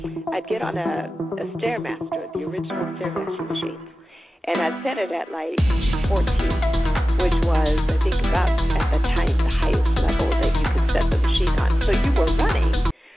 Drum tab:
CC |----------------|----------------|----------------|x---------------|
RD |----------------|----------------|----------------|x---x---x---x---|
HH |----------------|----------------|----------------|xxoxxxoxxxoxxxox|
TB |----------------|----------------|----------------|xxxxxxxxxxxxxxxx|
CP |----------------|----------------|----------------|------------x---|
BD |----------------|----------------|----------------|o---o-o-o---o---|

CC |----------------|----------------|----------------|
RD |x---x---x---x---|x---x---x---x---|x---x---x---x---|
HH |xooxxxoxxxoxxxox|xxoxxxoxxxoxxxox|xooxxxoxxxoxxxox|
TB |xxxxxxxxxxxxxxxx|xxxxxxxxxxxxxxxx|xxxxxxxxxxxxxxxx|
CP |------------x---|------------x---|------------x---|
BD |o---o---o---o---|o---o-o-o---o---|o---o---o---o---|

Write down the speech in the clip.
I'd get on a, a Stairmaster, the original Stairmaster machines, and I'd set it at like 14 which was, I think, about at the time the highest level that you could set the machine on. So you were running